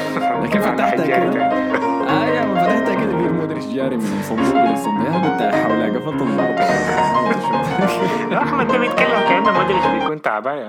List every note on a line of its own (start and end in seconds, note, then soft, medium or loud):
0.00 0.20 G#3 soft
0.00 0.22 C5 medium
0.00 0.23 D#5 medium
0.04 0.21 C4 soft
0.04 0.21 D#4 medium
0.21 0.32 C#5 medium
0.21 0.33 F5 medium
0.33 0.58 D#1 medium
0.33 0.59 D#2 medium
0.33 0.51 A#4 medium
0.33 0.52 C#5 medium
0.51 0.63 C5 medium
0.51 0.62 D#5 medium
0.62 0.79 G#3 soft
0.62 0.79 C4 soft
0.62 0.79 D#4 soft
0.62 0.80 D#5 medium
0.62 0.81 G#5 medium
0.81 0.87 F5 medium
0.85 1.08 D#5 soft
0.85 1.09 G5 medium
0.93 1.16 C#3 medium
0.93 1.17 F4 medium
1.11 1.19 C#5 medium
1.11 1.22 F5 medium
1.21 1.44 C3 medium
1.21 1.45 D#4 medium
1.21 1.38 G#4 medium
1.21 1.39 C#5 medium
1.39 1.50 C#5 medium
1.39 1.50 F5 medium
1.51 1.74 G#2 medium
1.51 1.75 C4 medium
1.51 1.67 C5 medium
1.51 1.68 D#5 medium
1.70 1.80 A#4 medium
1.70 1.80 C#5 medium
1.81 2.04 A#2 medium
1.81 2.05 C#4 medium
1.81 1.98 F4 medium
1.81 1.98 A#4 loud
2.00 2.09 G#4 medium
2.00 2.09 C5 medium
2.09 2.33 G#1 medium
2.09 2.33 G#2 medium
2.09 2.25 A#4 medium
2.09 2.26 C#5 loud
2.26 2.54 C5 medium
2.26 2.55 D#5 medium
2.38 2.54 G#3 soft
2.38 2.54 C4 medium
2.38 2.54 D#4 medium
2.55 2.65 C#5 medium
2.55 2.66 F5 medium
2.65 2.91 C2 medium
2.65 2.90 C3 medium
2.65 2.81 G#3 soft
2.65 2.82 C4 soft
2.65 2.82 D#4 soft
2.65 2.83 C5 medium
2.65 2.83 D#5 loud
2.84 2.94 G4 medium
2.84 2.94 A#4 medium
2.96 3.20 D#1 medium
2.96 3.20 D#2 medium
2.96 3.11 G3 soft
2.96 3.12 C#4 soft
2.96 3.12 F4 soft
2.96 3.12 G4 medium
2.96 3.13 C5 medium
3.12 3.23 G4 medium
3.12 3.23 A#4 medium
3.23 3.48 G#1 medium
3.23 3.47 G#2 medium
3.23 3.52 D#4 medium
3.23 4.09 G#4 medium
3.51 3.67 G#3 soft
3.51 3.68 C4 soft
3.51 3.69 D#4 soft
3.80 4.05 D#1 medium
3.80 4.05 D#2 medium
4.10 4.33 G1 medium
4.10 4.33 G2 medium
4.38 4.62 C#2 medium
4.38 4.62 C#3 medium
4.38 4.55 F4 medium
4.38 4.56 C#5 loud
4.55 4.66 G#4 medium
4.55 4.66 F5 loud
4.66 4.82 F3 soft
4.66 4.82 G#3 medium
4.66 4.82 C#4 medium
4.66 4.83 C#5 medium
4.66 4.84 G#5 loud
4.84 5.12 C#5 medium
4.84 5.13 A#5 medium
4.95 5.20 G#1 medium
4.95 5.20 G#2 medium
5.13 5.24 C5 medium
5.13 5.24 G#5 loud
5.23 5.40 F3 soft
5.23 5.40 G#3 soft
5.23 5.40 C#4 soft
5.23 5.41 A#4 medium
5.23 5.42 F#5 loud
5.41 5.52 G#4 medium
5.41 5.52 F5 medium
5.52 5.77 G#1 medium
5.52 5.77 G#2 medium
5.52 5.70 F#4 medium
5.52 5.71 D#5 loud
5.69 5.82 D#4 medium
5.69 6.28 C5 medium
5.83 5.98 F#3 medium
5.83 5.99 G#3 medium
5.83 5.99 D#4 medium
6.11 6.35 C#2 medium
6.11 6.35 C#3 medium
6.26 6.38 F4 medium
6.26 6.38 C#5 medium
6.38 6.55 F3 soft
6.38 6.55 G#3 medium
6.38 6.55 C#4 medium
6.38 6.56 F#4 medium
6.38 6.56 D#5 loud
6.57 6.67 G#4 medium
6.57 6.68 F5 medium
6.68 6.91 D#1 medium
6.68 6.91 D#2 medium
6.68 6.86 F#4 medium
6.68 6.86 D#5 loud
6.87 6.97 A#4 medium
6.87 6.97 F#5 medium
6.97 7.20 A#0 medium
6.97 7.20 A#1 medium
6.97 7.13 D#5 medium
6.97 7.14 A#5 loud
7.14 7.25 D#5 medium
7.14 7.25 C6 loud
7.26 7.42 D#3 medium
7.26 7.42 F#3 soft
7.26 7.42 A#3 medium
7.26 7.43 C5 medium
7.26 7.43 G#5 loud
7.43 7.54 C#5 medium
7.43 7.54 A#5 loud
7.53 7.76 D#1 medium
7.53 7.77 D#2 medium
7.53 7.71 C5 medium
7.53 7.71 G#5 loud
7.71 7.82 A#4 medium
7.71 7.82 F#5 loud
7.81 8.07 A#1 medium
7.81 8.06 A#2 medium
7.81 7.99 F4 loud
7.81 8.00 D5 loud
7.99 8.65 D4 medium
7.99 8.68 A#4 medium
8.10 8.26 D3 medium
8.10 8.26 G#3 medium
8.10 8.27 A#3 medium
8.40 8.65 D#1 medium
8.40 8.65 D#2 medium
8.69 8.85 D#3 medium
8.69 8.85 F#3 medium
8.69 8.86 A#3 medium
8.69 8.87 D#4 medium
8.69 8.87 C5 loud
8.87 8.97 F4 medium
8.87 8.98 C#5 loud
8.97 9.22 A#1 medium
8.97 9.22 A#2 loud
8.97 9.15 G4 loud
8.97 9.15 D#5 loud
9.16 9.26 A#4 medium
9.16 9.26 G5 loud
9.26 9.42 D#3 medium
9.26 9.43 G3 medium
9.26 9.43 C#4 medium
9.26 9.43 C#5 loud
9.26 9.44 A#5 loud
9.45 9.55 D#5 medium
9.45 9.55 C6 loud
9.54 9.79 D#1 medium
9.54 9.79 D#2 loud
9.54 9.72 C5 loud
9.54 9.73 G#5 loud
9.72 9.83 C#5 medium
9.72 9.83 A#5 loud
9.83 9.99 D#3 medium
9.83 10.00 G3 medium
9.83 10.00 C#4 medium
9.83 10.01 C5 medium
9.83 10.01 G#5 loud
10.00 10.09 A#4 medium
10.00 10.09 G5 loud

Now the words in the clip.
لكن فتحتها كده. ما فتحتها كده لقيت مودريتش جاري من صندوق للصندوق. يا قلت لا حول قفلت المباراة طوالي. ما أدري شو. أحمد ده بيتكلم كأنه مودريتش بيكون تعبان.